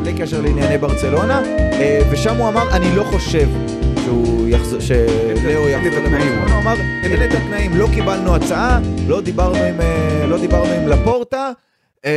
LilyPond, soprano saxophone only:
\new Staff \with { instrumentName = "Soprano saxophone" } { \time 4/4 \key f \mixolydian \tempo 4 = 108 r4 ees''8 d''8 c''8 ees''4 d''8~ | d''8 c''4 bes'16 g'4.~ g'16 r8 | r4 g'8 bes'4. c''8 bes'8~ | bes'2~ bes'8 r4. |
r4 ees''8 d''8~ \tuplet 3/2 { d''8. r16 ees''8~ ees''8 d''4 } | }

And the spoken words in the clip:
בלי קשר לענייני ברצלונה אה, ושם הוא אמר אני לא חושב שהוא יחזור שלאו יחזור לברצלונה הוא אמר. אין את התנאים. לא קיבלנו הצעה לא דיברנו עם אה, לא דיברנו עם לפורטה.